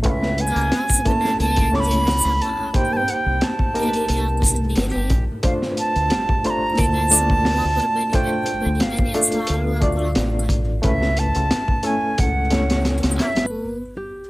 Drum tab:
HH |x-xxx-x-xx-xo-x-|x-x-x-xxx-x-x-x-|x-xxx-x-x-x-o-x-|x-x-x-xxx-x-x-x-|
SD |-o--o--o--o-o---|----o-------o---|-o--o-------o---|----o-------o---|
BD |o----oo--o------|o----o----o---o-|o----o--o--o----|o----o----o---o-|

HH |x-xxx-x-x-xxxxxx|
SD |-o--o-----oooooo|
BD |o----o--o-------|